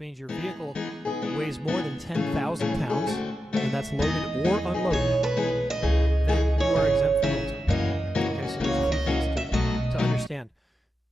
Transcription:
0.29 0.51 E3 soft
0.29 0.51 B3 medium
0.29 0.51 D#4 medium
0.29 0.51 G#4 medium
0.75 0.87 E3 medium
0.75 0.87 B3 medium
0.75 0.87 D#4 medium
0.75 0.87 G#4 medium
1.05 1.21 B3 soft
1.05 1.22 D#4 soft
1.05 1.21 G#4 soft
1.22 1.43 E3 medium
1.22 1.44 B3 medium
1.22 1.44 D4 medium
1.22 1.44 G#4 medium
1.68 1.79 E3 medium
1.68 1.80 B3 medium
1.68 1.80 D4 medium
1.68 1.80 G#4 medium
2.14 2.36 A2 medium
2.14 2.36 C#3 medium
2.14 2.36 E3 medium
2.14 2.36 A3 medium
2.14 2.36 C#4 medium
2.14 2.36 G#4 medium
2.59 2.71 A2 medium
2.59 2.72 C#3 medium
2.59 2.72 E3 medium
2.59 2.72 A3 medium
2.59 2.72 C#4 medium
2.59 2.72 G#4 medium
2.90 3.06 E3 soft
2.90 3.06 A3 soft
2.90 3.06 C#4 soft
2.90 3.06 G#4 medium
3.06 3.28 D3 medium
3.06 3.28 A3 medium
3.06 3.28 C4 medium
3.06 3.29 F#4 medium
3.06 3.29 A4 medium
3.53 3.64 D3 medium
3.53 3.64 A3 medium
3.53 3.65 C4 medium
3.53 3.65 F#4 medium
3.53 3.65 A4 medium
3.53 3.98 E5 medium
3.99 4.73 E2 medium
3.99 4.21 E3 medium
3.99 4.21 B3 medium
3.99 4.21 D#4 medium
3.99 4.21 G#4 medium
3.99 4.89 D#5 loud
4.44 4.56 E3 medium
4.44 4.56 B3 medium
4.44 4.57 D#4 medium
4.44 4.57 G#4 medium
4.74 4.90 B3 soft
4.74 4.90 D#4 soft
4.74 4.90 G#4 medium
4.90 5.65 B1 medium
4.90 5.13 E3 medium
4.90 5.13 B3 medium
4.90 5.13 D#4 medium
4.90 5.13 G#4 medium
4.90 5.23 C#5 medium
5.23 5.25 A4 medium
5.23 5.70 B4 medium
5.37 5.49 E3 medium
5.37 5.49 B3 medium
5.37 5.49 D#4 medium
5.37 5.49 G#4 medium
5.70 6.56 D#5 medium
5.82 6.57 C#2 medium
5.82 6.04 C#3 medium
5.82 6.05 E3 medium
5.82 6.05 D#4 medium
5.82 6.05 G#4 medium
6.28 6.40 C#3 medium
6.28 6.41 E3 medium
6.28 6.41 D#4 medium
6.28 6.41 G#4 medium
6.58 6.74 E3 soft
6.58 6.75 D#4 soft
6.58 6.75 G#4 medium
6.58 7.23 C#5 medium
6.75 7.49 G#1 medium
6.75 6.97 C#3 medium
6.75 6.97 E3 medium
6.75 6.98 D#4 medium
6.75 6.98 G#4 medium
7.22 7.33 C#3 medium
7.22 7.34 E3 medium
7.22 7.34 D#4 medium
7.22 7.34 G#4 medium
7.22 7.66 E5 medium
7.67 8.41 F#2 medium
7.67 7.90 C#3 medium
7.67 7.90 E3 medium
7.67 7.90 A#3 medium
7.67 7.90 C#4 medium
7.67 7.90 F#4 medium
7.67 8.41 D#5 medium
8.15 8.26 C#3 medium
8.15 8.26 E3 medium
8.15 8.26 A#3 medium
8.15 8.26 C#4 medium
8.15 8.26 F#4 medium
8.42 8.59 A#3 soft
8.42 8.60 C#4 soft
8.42 8.59 F#4 medium
8.60 9.34 C#2 medium
8.60 8.82 C#3 medium
8.60 8.82 E3 medium
8.60 8.82 A#3 medium
8.60 8.82 C#4 medium
8.60 8.82 F#4 medium
8.64 8.91 C#5 medium
8.92 9.36 D#5 medium
9.06 9.18 C#3 medium
9.06 9.18 E3 medium
9.06 9.18 A#3 medium
9.06 9.18 C#4 medium
9.06 9.18 F#4 medium
9.37 9.42 E5 medium
9.52 10.26 B1 medium
9.52 9.74 B2 medium
9.52 9.74 F#3 medium
9.52 9.74 A3 medium
9.52 9.74 D#4 medium
9.52 9.74 F#4 medium
9.52 10.25 D#5 medium
9.98 10.10 B2 medium
9.98 10.10 F#3 medium
9.98 10.10 A3 medium
9.98 10.11 D#4 medium
9.98 10.11 F#4 medium

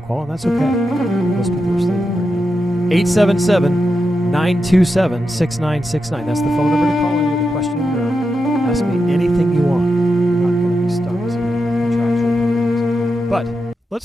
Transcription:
0.00 0.81 A#2 medium
0.43 0.60 A#3 medium
0.58 0.75 C4 medium
0.73 0.89 A#3 medium
0.82 7.74 A#2 medium
0.87 0.98 D4 medium
0.98 1.08 A#3 medium
1.09 1.22 G3 medium
1.20 1.33 F3 medium
1.31 1.46 G3 medium
1.44 1.60 F3 medium
1.61 1.90 F3 medium
1.89 2.15 G3 medium
2.14 5.19 F3 medium
6.19 7.73 D4 medium
7.75 13.73 A#2 medium
7.75 7.96 C4 medium
7.94 8.11 A#3 medium
8.10 8.24 C4 medium
8.22 8.35 A#3 medium
8.34 8.46 C4 medium
8.44 8.57 D4 medium
8.56 8.69 C4 medium
8.68 8.82 A#3 medium
8.80 8.94 G3 medium
8.92 9.54 F3 medium
9.55 11.11 F3 medium
11.09 13.73 A#3 medium

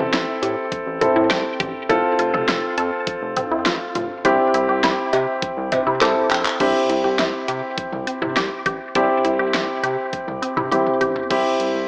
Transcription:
0.00 0.12 A1 loud
0.00 0.98 C4 medium
0.00 0.98 E4 medium
0.00 0.11 G4 medium
0.00 0.98 A4 medium
0.13 0.26 A1 loud
0.13 0.39 E4 medium
0.13 snare loud
0.13 closed hi-hat medium
0.42 0.56 A2 loud
0.42 0.69 G4 medium
0.42 closed hi-hat medium
0.72 kick loud
0.72 closed hi-hat medium
0.87 1.00 A1 loud
1.01 1.88 C4 medium
1.01 1.14 C4 medium
1.01 1.89 E4 medium
1.01 1.88 A4 medium
1.01 closed hi-hat medium
1.01 mid tom medium
1.16 1.29 A2 loud
1.16 1.29 E4 medium
1.30 1.44 C2 loud
1.30 1.57 G4 medium
1.30 snare loud
1.30 closed hi-hat medium
1.60 1.73 A1 loud
1.60 1.86 G4 medium
1.60 kick loud
1.60 closed hi-hat medium
1.60 mid tom loud
1.89 2.03 F1 loud
1.89 4.21 C4 medium
1.89 2.16 E4 loud
1.89 4.21 F4 medium
1.89 4.21 A4 medium
1.89 kick loud
1.89 closed hi-hat medium
2.19 2.32 F1 loud
2.19 2.32 F4 medium
2.19 closed hi-hat medium
2.33 2.47 F1 loud
2.33 2.47 A4 medium
2.33 mid tom loud
2.48 2.62 F1 loud
2.48 2.75 F4 medium
2.48 snare loud
2.48 closed hi-hat medium
2.78 2.91 F2 loud
2.78 3.04 A4 medium
2.78 closed hi-hat medium
3.07 kick loud
3.07 closed hi-hat medium
3.22 3.35 F1 loud
3.37 3.50 C4 medium
3.37 closed hi-hat medium
3.37 mid tom medium
3.51 3.64 F2 medium
3.51 3.64 E4 medium
3.66 3.79 A1 loud
3.66 3.92 F4 medium
3.66 snare loud
3.66 closed hi-hat medium
3.95 4.09 F1 loud
3.95 4.22 F4 medium
3.95 closed hi-hat medium
3.95 mid tom medium
4.25 4.38 C2 loud
4.25 5.98 C4 medium
4.25 4.51 D4 loud
4.25 5.98 E4 medium
4.25 5.98 G4 medium
4.25 kick loud
4.25 closed hi-hat medium
4.54 4.68 C2 loud
4.54 4.67 E4 medium
4.54 closed hi-hat medium
4.69 4.82 C2 loud
4.69 4.82 G4 medium
4.84 4.97 C2 loud
4.84 5.10 E4 medium
4.84 snare loud
4.84 closed hi-hat medium
5.13 5.26 C3 loud
5.13 5.39 G4 medium
5.13 closed hi-hat medium
5.13 cowbell medium
5.42 kick loud
5.42 closed hi-hat medium
5.57 5.71 C2 loud
5.72 5.85 C4 medium
5.72 closed hi-hat medium
5.72 mid tom medium
5.72 cowbell medium
5.87 6.00 C3 loud
5.87 6.00 E4 medium
6.01 6.15 C2 medium
6.01 6.59 C4 medium
6.01 6.59 E4 medium
6.01 6.28 G4 medium
6.01 6.60 A4 medium
6.01 clap medium
6.01 closed hi-hat medium
6.31 6.44 A#1 loud
6.31 6.57 G4 medium
6.31 clap loud
6.31 closed hi-hat medium
6.46 clap medium
6.60 6.73 C2 loud
6.60 8.91 C4 medium
6.60 6.86 D4 medium
6.60 8.92 E4 medium
6.60 8.91 G4 medium
6.60 kick loud
6.60 closed hi-hat medium
6.60 crash medium
6.89 7.03 C2 loud
6.89 7.03 E4 medium
6.89 closed hi-hat medium
7.04 7.18 C2 loud
7.04 7.17 G4 medium
7.19 7.32 C2 medium
7.19 7.45 E4 medium
7.19 snare loud
7.19 closed hi-hat medium
7.48 7.62 C3 loud
7.48 7.75 G4 medium
7.48 closed hi-hat medium
7.78 kick loud
7.78 closed hi-hat medium
7.93 8.06 C2 loud
7.93 mid tom medium
8.07 8.20 C4 medium
8.07 closed hi-hat medium
8.22 8.35 C3 medium
8.22 8.35 E4 medium
8.22 mid tom loud
8.36 8.50 C2 loud
8.36 8.63 G4 medium
8.36 snare loud
8.36 closed hi-hat medium
8.66 8.79 A1 medium
8.66 8.92 G4 medium
8.66 kick loud
8.66 closed hi-hat medium
8.95 9.09 C2 loud
8.95 10.68 C4 medium
8.95 9.22 D4 loud
8.95 10.68 E4 medium
8.95 10.68 G4 medium
8.95 kick loud
8.95 closed hi-hat medium
9.24 9.38 C2 loud
9.24 9.38 E4 medium
9.24 closed hi-hat medium
9.39 9.53 C2 loud
9.39 9.53 G4 medium
9.54 9.67 C2 loud
9.54 9.81 E4 medium
9.54 snare loud
9.54 closed hi-hat medium
9.83 9.97 C3 loud
9.83 10.10 G4 medium
9.83 closed hi-hat medium
10.13 kick medium
10.13 closed hi-hat medium
10.27 10.41 C2 medium
10.27 mid tom medium
10.42 10.55 C4 medium
10.42 closed hi-hat medium
10.57 10.70 C3 medium
10.57 10.70 E4 medium
10.57 mid tom loud
10.72 10.85 C2 medium
10.72 11.29 C4 medium
10.72 11.29 E4 medium
10.72 10.98 G4 medium
10.72 11.29 G4 medium
10.72 closed hi-hat medium
10.72 high tom medium
10.87 mid tom medium
11.01 11.14 A1 medium
11.01 11.27 G4 medium
11.01 closed hi-hat medium
11.01 mid tom medium
11.16 floor tom medium
11.30 11.44 C2 loud
11.30 11.87 C4 medium
11.30 11.87 E4 medium
11.30 11.87 G4 medium
11.30 kick loud
11.30 closed hi-hat medium
11.30 crash medium
11.60 11.73 C2 loud
11.60 closed hi-hat medium
11.74 11.87 C2 loud

